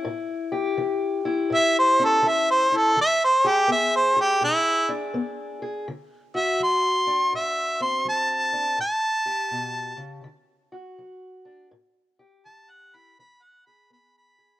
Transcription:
Already playing: steel-string acoustic guitar E4
0.05 steel-string acoustic guitar A2
0.52 steel-string acoustic guitar G4
0.77 steel-string acoustic guitar E3
1.25 steel-string acoustic guitar E4
1.50 steel-string acoustic guitar A2
1.55 harmonica E5
1.79 harmonica C5
2.00 steel-string acoustic guitar C#4
2.05 harmonica A4
2.22 steel-string acoustic guitar E3
2.28 harmonica E5
2.51 harmonica C5
2.72 steel-string acoustic guitar E4
2.76 harmonica A4
2.96 steel-string acoustic guitar E3
3.01 harmonica E5
3.24 harmonica C5
3.44 harmonica G4, steel-string acoustic guitar G#4
3.68 steel-string acoustic guitar B3, harmonica E5
3.96 harmonica C5
4.16 steel-string acoustic guitar G#4
4.21 harmonica G4
4.41 steel-string acoustic guitar B2, harmonica E4
4.89 steel-string acoustic guitar D4
5.14 steel-string acoustic guitar B3
5.62 steel-string acoustic guitar G#4
5.88 steel-string acoustic guitar D3
6.34 steel-string acoustic guitar F#4, harmonica E5
6.60 steel-string acoustic guitar F#3, harmonica C6
7.07 steel-string acoustic guitar D4
7.33 steel-string acoustic guitar A2, harmonica E5
7.80 steel-string acoustic guitar C4, harmonica C6
8.05 steel-string acoustic guitar F#3
8.09 harmonica A5
8.53 steel-string acoustic guitar D4
8.78 steel-string acoustic guitar A2, harmonica A5
9.26 steel-string acoustic guitar G4
9.51 steel-string acoustic guitar B2
9.97 steel-string acoustic guitar C#3
10.24 steel-string acoustic guitar D3
10.72 steel-string acoustic guitar F#4
10.99 steel-string acoustic guitar F#3
11.45 steel-string acoustic guitar D4
11.71 steel-string acoustic guitar A2
12.19 steel-string acoustic guitar G4
12.45 steel-string acoustic guitar E3, harmonica A5
12.70 harmonica F#5
12.94 steel-string acoustic guitar E4, harmonica B5
13.19 steel-string acoustic guitar E3, harmonica B5
13.43 harmonica F#5
13.66 steel-string acoustic guitar G#4, harmonica B5
13.90 steel-string acoustic guitar B3, harmonica B5
14.18 harmonica B5
14.38 steel-string acoustic guitar G#4

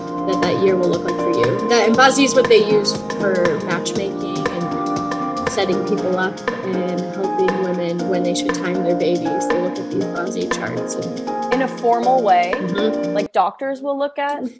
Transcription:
Already playing: felt piano F3 C4 D4 A#4, analog synth pad A#4 D5 F5 C6
0.07 handpan C4, shaker
0.17 analog synth bass A#1, handpan D4, shaker
0.33 closed hi-hat, shaker
0.43 handpan F3, kick, cross-stick, closed hi-hat, shaker
0.58 analog synth bass A#1, high conga, shaker
0.68 felt piano F3 C4 D4 A#4, handpan A#3, kick, low conga, shaker
0.83 handpan F4, closed hi-hat, high conga, shaker
0.93 analog synth bass A#1, handpan F3, kick, closed hi-hat, shaker
1.08 cross-stick, closed hi-hat, shaker
1.19 felt piano F3 C4 D4 D5, shaker
1.33 analog synth bass A#1, closed hi-hat, shaker
1.43 handpan A#3, kick, cross-stick, closed hi-hat, high conga, shaker
1.58 analog synth bass A#1, handpan C4, closed hi-hat, shaker
1.69 handpan D4, shaker
1.84 closed hi-hat, shaker
1.94 handpan F3, felt piano G#3 C4 D#4 A#4, analog synth pad D#5 G#5, kick, closed hi-hat, high conga, shaker
2.09 shaker
2.19 analog synth bass G#1, handpan A#3, shaker
2.34 handpan F4, closed hi-hat, shaker
2.44 handpan F3, kick, cross-stick, closed hi-hat, shaker
2.60 analog synth bass G#1, high conga, shaker
2.70 felt piano G#3 C4 D#4 A#4, low conga, shaker
2.85 closed hi-hat, shaker
2.95 analog synth bass G#1, handpan A#3, kick, closed hi-hat, shaker
3.10 handpan C4, cross-stick, closed hi-hat, shaker
3.20 felt piano G#3 C4 D#4 D#5, handpan D#4, high conga, low conga, shaker
3.35 analog synth bass G#1, closed hi-hat, shaker
3.45 handpan F3, kick, cross-stick, closed hi-hat, shaker
3.60 analog synth bass G#1, closed hi-hat, shaker
3.70 handpan A#3, low conga, shaker
3.85 handpan F4, closed hi-hat, shaker
3.95 handpan F3, felt piano G3 D4 F4 A#4, analog synth pad F5 G5 D6, kick, closed hi-hat, high conga, shaker
4.11 shaker
4.21 analog synth bass G1, shaker
4.36 closed hi-hat, low conga, shaker
4.46 handpan A#3, kick, cross-stick, closed hi-hat, shaker
4.61 analog synth bass G1, handpan C4, closed hi-hat, high conga, shaker
4.71 felt piano G3 D4 F4 A#4, handpan D4, kick, low conga, shaker
4.86 closed hi-hat, high conga, shaker
4.96 analog synth bass G1, handpan F3, kick, closed hi-hat, shaker
5.11 cross-stick, closed hi-hat, shaker
5.21 handpan C4, shaker
5.37 analog synth bass G2, handpan A#3, closed hi-hat, shaker
5.47 handpan G3, kick, cross-stick, closed hi-hat, high conga, shaker
5.62 analog synth bass G1, closed hi-hat, shaker
5.72 felt piano G3 D4 F4 A#4, shaker
5.87 handpan F3, closed hi-hat, shaker
5.97 handpan F3, analog synth pad D#4 F4 G#4 C5 F5, felt piano D#4 G#4 C5 F5, impact, shaker
6.12 shaker
6.23 shaker
6.37 shaker
6.47 handpan A#3, cross-stick, shaker
6.63 handpan C4, shaker
6.73 handpan D#4, felt piano D#4 G#4 C5 F5, shaker
6.88 shaker
6.98 handpan F3, shaker
7.13 shaker
7.23 handpan A#3, felt piano D#4 G#4 C5 G#5, shaker
7.38 handpan F4, shaker
7.48 handpan F3, cross-stick, shaker
7.64 shaker
7.74 shaker
7.89 shaker
7.99 handpan A#3, analog synth pad D4 A#4 C5, felt piano D4 A#4 C5 F5, shaker
8.14 handpan C4, shaker
8.24 handpan D4, shaker
8.39 shaker
8.49 handpan F3, cross-stick, shaker
8.64 shaker
8.75 handpan A#3, felt piano D4 A#4 C5 F5, shaker
8.90 handpan F4, shaker
9.00 handpan F3, shaker
9.15 shaker
9.25 felt piano D4 A#4 C5 G#5, shaker
9.40 shaker
9.50 handpan A#3, cross-stick, shaker
9.65 handpan C4, shaker
9.75 handpan D4, shaker
9.91 shaker
10.01 handpan F3, analog synth pad A#3 D#4 G#4 C5 D#5, felt piano C4 G#4 A#4 D#5, shaker
10.16 shaker
10.26 handpan A#3, shaker
10.41 handpan F4, shaker
10.51 handpan F3, cross-stick, shaker
10.67 shaker
10.77 felt piano C4 G#4 A#4 D#5, shaker
10.92 shaker
11.02 handpan A#3, shaker
11.16 handpan C4, shaker
11.27 felt piano C4 G#4 A#4 G#5, handpan D#4, shaker
11.42 shaker
11.52 handpan F3, cross-stick, shaker
11.67 shaker
11.77 handpan A#3, shaker
11.92 handpan F4, shaker
12.02 handpan F3, analog synth pad G3 D4 F4 A#4 D5, felt piano A#3 F4 G4 D5, shaker
12.18 shaker
12.28 shaker
12.43 shaker
12.53 handpan A#3, cross-stick, shaker
12.68 handpan C4, shaker
12.78 felt piano A#3 F4 G4 D5, handpan D4, cross-stick, shaker
12.93 shaker
13.03 handpan F3, shaker
13.19 shaker

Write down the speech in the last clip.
that that year will look like for you? That and Bazi is what they use for matchmaking and setting people up and helping women when they should time their babies. They look at these Bazi charts and In a formal way, Mhm. like doctors will look at